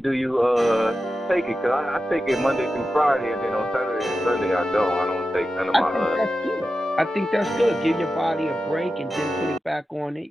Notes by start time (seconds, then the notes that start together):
0.56 G2 A#3 D4 G4
1.03 F4
1.46 G4
2.29 C4 D#4 A4
2.33 D#4
2.76 F4
3.19 G4
4.01 F#2 C4 D4 A4
4.05 F#2 A4
5.33 A#4
5.77 C5
6.62 D5
7.04 A4
7.42 A#3 D4 G4
7.46 G2 A#4
7.89 A4
8.31 A#4
9.11 C4 D4 A4
9.15 F#2 F#4